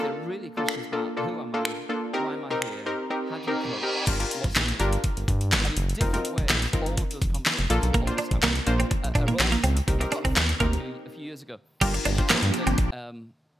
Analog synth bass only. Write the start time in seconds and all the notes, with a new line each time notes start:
4.07 G1
4.44 G1
4.56 A#1
4.80 G1
5.17 G1
5.28 G2
5.52 G1
5.77 F#1
6.01 F1
6.38 F1
6.49 A#1
6.73 G1
7.22 F1
7.59 F1
7.70 A#1
7.83 B1
7.94 A#1
8.31 A#1
8.43 C2
8.67 A#1
9.04 A#1
9.15 A#2
9.39 A#1
9.64 C#2
9.88 C2
10.25 C2
10.36 D#2
10.60 D2
11.81 G1
12.05 G1
12.30 G2
12.43 G2
12.67 G1
12.78 A#1